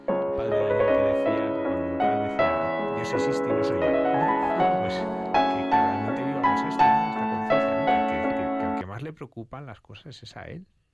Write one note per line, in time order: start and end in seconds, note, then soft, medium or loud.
0.08 2.36 C#2 medium
0.08 0.49 G#4 soft
0.08 0.51 C#5 medium
0.48 1.12 G#3 soft
0.48 0.61 D#5 medium
0.61 0.70 C#5 medium
0.70 0.80 B4 medium
0.80 0.89 C#5 medium
0.88 1.50 C#4 soft
0.88 1.25 B4 medium
0.88 1.27 D#5 medium
1.26 1.87 E4 soft
1.26 1.98 C#5 medium
1.26 2.01 E5 medium
1.65 2.25 C#4 soft
2.00 2.40 G#3 soft
2.00 2.37 D#5 medium
2.00 2.39 F#5 medium
2.39 4.59 E2 medium
2.39 3.11 C#5 medium
2.39 3.14 E5 medium
2.79 3.37 G#3 soft
3.13 3.73 C#4 soft
3.13 3.49 G#4 soft
3.13 3.50 B4 medium
3.50 4.10 E4 soft
3.50 3.82 G#4 soft
3.50 3.84 C#5 medium
3.82 3.96 B4 medium
3.82 3.96 D#5 medium
3.87 4.47 C#4 soft
3.93 4.05 E5 medium
4.05 4.14 F#5 medium
4.14 4.22 G#5 medium
4.21 4.28 A5 medium
4.26 4.63 G#3 soft
4.26 4.36 B5 medium
4.35 4.44 A5 medium
4.43 4.52 G#5 medium
4.50 4.61 E5 medium
4.58 6.75 F#1 soft
4.58 6.74 F#2 medium
4.58 5.32 C#5 medium
4.58 5.35 F#5 medium
4.98 5.58 A3 soft
5.34 5.94 C#4 soft
5.34 5.70 E5 medium
5.34 5.72 G#5 medium
5.71 6.30 A3 medium
5.71 6.40 F#5 medium
5.71 6.43 A5 medium
6.08 6.65 C#4 medium
6.43 6.81 A3 soft
6.43 6.78 G#5 medium
6.43 6.80 B5 medium
6.79 8.81 A2 medium
6.79 7.48 F#5 medium
6.79 7.52 A5 loud
7.16 7.74 A3 medium
7.50 8.10 C#4 soft
7.50 7.86 C#5 medium
7.50 7.88 E5 medium
7.87 8.47 A3 medium
7.87 8.81 C#5 medium
7.87 8.81 F#5 medium
8.24 8.81 C#4 medium
8.59 8.81 A3 medium